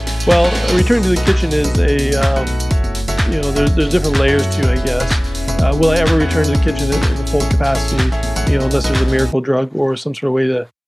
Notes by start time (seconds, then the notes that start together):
Already playing: A1 A3 C#4 E4 G#4 A4 C#5 E5 G#5, reverse cymbal
0.07 snare, open hi-hat
0.20 snare, closed hi-hat, tambourine
0.31 kick, snare, clap, closed hi-hat, open hi-hat, tambourine
0.38 snare, open hi-hat
0.44 A1 E4 G#4 A4 C#5 F#5, snare, closed hi-hat, open hi-hat, tambourine
0.49 snare, open hi-hat
0.55 snare, closed hi-hat, open hi-hat
0.68 snare, closed hi-hat, tambourine
0.78 B1 B3 D#4 F#4 A4 B4 D#5, kick, closed hi-hat, crash, tambourine
0.92 snare, closed hi-hat, tambourine, high conga
1.03 closed hi-hat, open hi-hat
1.16 B1 D#4 F#4 A4 B4 D#5, snare, closed hi-hat, tambourine
1.27 kick, snare, clap, closed hi-hat, open hi-hat, tambourine, high conga
1.40 snare, closed hi-hat, tambourine
1.50 snare, closed hi-hat, open hi-hat
1.64 B1 D#4 F#4 A4 B4 D#5 F#5, closed hi-hat, tambourine, high conga
1.74 kick, closed hi-hat, tambourine
1.88 closed hi-hat, tambourine
1.99 closed hi-hat, open hi-hat, high conga
2.12 closed hi-hat, tambourine
2.22 kick, snare, clap, closed hi-hat, tambourine
2.36 B1 D#4 F#4 A4 B4 F#5, closed hi-hat, tambourine
2.47 closed hi-hat, open hi-hat, high conga
2.59 closed hi-hat, tambourine
2.71 F#1 C#4 E4 F#4 A4 C#5 E5, kick, closed hi-hat, tambourine
2.84 closed hi-hat, tambourine, high conga
2.94 snare, closed hi-hat, open hi-hat
3.08 F#1 E4 F#4 A4 C#5 E5, snare, closed hi-hat, tambourine
3.18 kick, snare, clap, closed hi-hat, tambourine, high conga
3.32 closed hi-hat, tambourine
3.42 E5, closed hi-hat, open hi-hat
3.55 F#1 E4 F#4 A4 C#5 E5, closed hi-hat, tambourine, high conga
3.67 kick, closed hi-hat, tambourine
3.80 snare, closed hi-hat, tambourine
3.91 closed hi-hat, open hi-hat, high conga
4.04 snare, closed hi-hat, tambourine
4.15 kick, snare, clap, closed hi-hat, tambourine
4.28 F#2 E4 F#4 A4 C#5 F#5, snare, closed hi-hat, tambourine
4.38 closed hi-hat, open hi-hat, high conga
4.52 snare, closed hi-hat, tambourine
4.62 E1 E4 G#4 B4 C#5 E5, kick, closed hi-hat, tambourine
4.72 B4
4.76 snare, closed hi-hat, tambourine, high conga
4.86 closed hi-hat, open hi-hat
5.00 E1 E4 G#4 B4 C#5 E5, snare, closed hi-hat, tambourine
5.10 kick, snare, clap, closed hi-hat, tambourine, high conga
5.24 snare, closed hi-hat, tambourine
5.35 snare, closed hi-hat, open hi-hat
5.48 E1 E4 G#4 B4 C#5 E5 G#5, closed hi-hat, tambourine, high conga
5.59 kick, closed hi-hat, tambourine
5.72 closed hi-hat, tambourine
5.82 closed hi-hat, open hi-hat, high conga
5.96 closed hi-hat, tambourine
6.06 kick, snare, clap, closed hi-hat, tambourine
6.20 E2 E4 G#4 B4 C#5 F#5, closed hi-hat, tambourine
6.31 closed hi-hat, open hi-hat, high conga
6.44 closed hi-hat, tambourine
6.55 A1 E4 G#4 A4 C#5 E5, kick, closed hi-hat, tambourine
6.68 closed hi-hat, tambourine, high conga
6.79 snare, closed hi-hat, open hi-hat
6.92 A1 E4 G#4 A4 C#5 E5, snare, closed hi-hat, tambourine
7.02 kick, snare, clap, closed hi-hat, tambourine, high conga
7.10 A3
7.16 closed hi-hat, tambourine
7.27 closed hi-hat, open hi-hat
7.40 A1 E4 G#4 A4 C#5 E5, snare, closed hi-hat, tambourine, high conga
7.50 kick, closed hi-hat, tambourine
7.63 snare, closed hi-hat, tambourine
7.75 A1 E4 G#4 A4 C#5 E5, closed hi-hat, open hi-hat, high conga
7.88 snare, closed hi-hat, tambourine
7.99 kick, snare, clap, closed hi-hat, tambourine
8.12 A1 E4 G#4 A4 C#5 E5, snare, closed hi-hat, tambourine
8.23 closed hi-hat, open hi-hat, high conga
8.35 A1 E4 G#4 A4 C#5 F#5, closed hi-hat, tambourine
8.46 B1 B3 D#4 F#4 A4 B4 D#5, kick, closed hi-hat, tambourine
8.60 snare, closed hi-hat, tambourine, high conga
8.71 closed hi-hat, open hi-hat
8.84 B1 D#4 F#4 A4 B4 D#5, snare, closed hi-hat, tambourine
8.91 D#5
8.95 kick, snare, clap, closed hi-hat, open hi-hat, tambourine, high conga
9.08 snare, closed hi-hat, tambourine
9.18 snare, closed hi-hat, open hi-hat